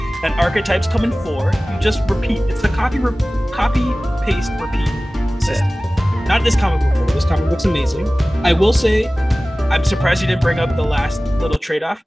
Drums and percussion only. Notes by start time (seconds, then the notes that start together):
0.14 clap, closed hi-hat
0.28 closed hi-hat
0.42 kick, snare, clap
0.70 closed hi-hat
0.84 closed hi-hat
0.98 kick, closed hi-hat
1.26 closed hi-hat
1.39 closed hi-hat
1.53 kick, snare, clap
1.67 closed hi-hat
1.81 open hi-hat
1.95 closed hi-hat
2.09 kick, closed hi-hat
2.36 closed hi-hat
2.50 closed hi-hat
2.64 kick, snare, clap
2.78 closed hi-hat
2.92 closed hi-hat
3.06 closed hi-hat
3.20 kick, closed hi-hat
3.34 closed hi-hat
3.48 closed hi-hat
3.62 closed hi-hat
3.75 kick, snare, clap
4.04 closed hi-hat
4.18 closed hi-hat
4.31 kick, closed hi-hat
4.45 closed hi-hat
4.58 closed hi-hat
4.73 closed hi-hat
4.86 kick, snare, clap
5.14 closed hi-hat
5.28 closed hi-hat
5.42 kick, closed hi-hat
5.56 closed hi-hat
5.70 closed hi-hat
5.84 closed hi-hat
5.98 kick, snare, clap
6.26 closed hi-hat
6.40 closed hi-hat
6.53 kick, closed hi-hat
6.81 closed hi-hat
6.95 closed hi-hat
7.09 kick, snare, clap
7.36 closed hi-hat
7.51 closed hi-hat
7.64 kick, closed hi-hat
7.78 closed hi-hat
7.92 closed hi-hat
8.06 closed hi-hat
8.20 kick, snare, clap
8.34 closed hi-hat
8.48 closed hi-hat
8.62 closed hi-hat
8.75 kick, closed hi-hat
9.03 closed hi-hat
9.18 closed hi-hat
9.31 kick, snare, clap
9.45 closed hi-hat
9.59 closed hi-hat
9.73 closed hi-hat
9.87 kick, high tom
10.15 mid tom
10.42 kick, clap, mid tom
10.56 mid tom
10.70 floor tom
10.84 floor tom
10.98 kick, closed hi-hat
11.12 closed hi-hat
11.26 closed hi-hat
11.40 closed hi-hat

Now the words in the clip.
and archetypes come in four, you just repeat. It's a copy re- copy paste repeat system. Not this comic book though. This comic book's amazing. I will say, I'm surprised you didn't bring up the last little trade off.